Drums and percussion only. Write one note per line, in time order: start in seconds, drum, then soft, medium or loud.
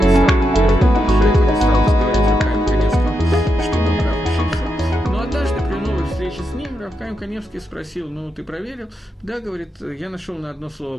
0.02 closed hi-hat medium
0.16 closed hi-hat soft
0.28 finger snap medium
0.28 kick loud
0.28 closed hi-hat soft
0.42 closed hi-hat soft
0.56 closed hi-hat medium
0.69 closed hi-hat soft
0.81 kick loud
0.81 closed hi-hat soft
0.96 closed hi-hat soft
1.09 closed hi-hat medium
1.22 closed hi-hat soft
1.34 kick loud
1.34 closed hi-hat soft
1.48 closed hi-hat soft
1.61 closed hi-hat medium
1.75 closed hi-hat soft
1.88 kick loud
1.88 closed hi-hat soft
2.01 closed hi-hat soft
2.14 closed hi-hat medium
2.28 closed hi-hat soft
2.41 finger snap medium
2.41 kick loud
2.41 closed hi-hat soft
2.55 closed hi-hat soft
2.68 closed hi-hat medium
2.81 closed hi-hat soft
2.94 kick loud
2.94 closed hi-hat soft
3.07 closed hi-hat soft
3.20 closed hi-hat medium
3.34 closed hi-hat soft
3.34 low woodblock medium
3.47 kick loud
3.47 closed hi-hat soft
3.60 closed hi-hat soft
3.73 closed hi-hat medium
3.86 closed hi-hat soft
4.00 kick loud
4.00 closed hi-hat soft
4.13 closed hi-hat soft
4.26 closed hi-hat medium
4.40 closed hi-hat soft
4.53 finger snap medium
4.53 kick loud
4.53 closed hi-hat soft
4.66 closed hi-hat soft
4.79 closed hi-hat medium
4.93 closed hi-hat soft
5.06 kick loud
5.06 closed hi-hat soft
5.19 closed hi-hat soft
5.32 closed hi-hat medium
5.46 closed hi-hat soft
5.59 kick loud
5.59 closed hi-hat soft
5.72 closed hi-hat soft
5.85 closed hi-hat medium
5.98 closed hi-hat soft
6.12 kick loud
6.12 closed hi-hat soft
6.25 closed hi-hat soft
6.38 closed hi-hat medium
6.52 closed hi-hat soft
6.65 finger snap medium
6.65 kick loud
6.65 closed hi-hat soft
6.79 closed hi-hat soft
6.92 closed hi-hat medium
7.05 closed hi-hat soft
7.18 kick loud
7.18 closed hi-hat soft
7.32 closed hi-hat soft
7.45 closed hi-hat medium
7.59 closed hi-hat soft
7.59 low woodblock medium
7.71 kick loud
7.71 closed hi-hat soft
7.85 closed hi-hat soft
7.98 closed hi-hat medium
8.12 closed hi-hat soft
8.25 kick loud
8.25 closed hi-hat soft
8.38 closed hi-hat soft
8.51 closed hi-hat medium
8.65 closed hi-hat soft
8.78 finger snap medium
8.78 kick loud
8.78 closed hi-hat soft
8.91 closed hi-hat soft
9.05 closed hi-hat medium
9.18 closed hi-hat soft